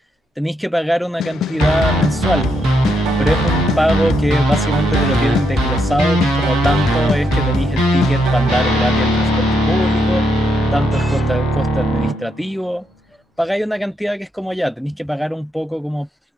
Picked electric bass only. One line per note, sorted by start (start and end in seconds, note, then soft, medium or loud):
1.61 1.80 D1 medium
1.82 2.01 F1 medium
2.02 2.22 D1 medium
2.23 2.43 G1 loud
2.44 2.63 D1 medium
2.65 2.84 C2 medium
2.86 3.25 G#1 medium
3.27 3.47 D1 medium
3.47 3.67 F1 medium
3.69 3.88 D1 medium
3.90 4.09 G1 medium
4.10 4.30 D1 medium
4.31 4.51 C2 medium
4.52 4.91 G#1 medium
4.94 5.14 G1 medium
5.15 5.35 A#1 medium
5.35 5.55 G1 medium
5.57 5.77 C2 medium
5.78 5.98 G1 medium
6.00 6.20 F2 medium
6.21 6.62 C#2 medium
6.64 6.85 G1 medium
6.87 7.08 A#1 medium
7.10 7.31 G1 medium
7.31 7.53 C2 medium
7.55 7.76 G1 medium
7.77 8.00 F2 medium
8.02 8.47 C2 medium
8.50 12.04 D1 medium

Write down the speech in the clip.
tenéis que pagar una cantidad mensual, pero es un pago que básicamente te lo tienen desglosado, que es como tanto es que tenéis el ticket para andar gratis en transporte público, tanto es coste, administrativo, pagáis una cantidad que es como ya, tenéis que pagar un poco como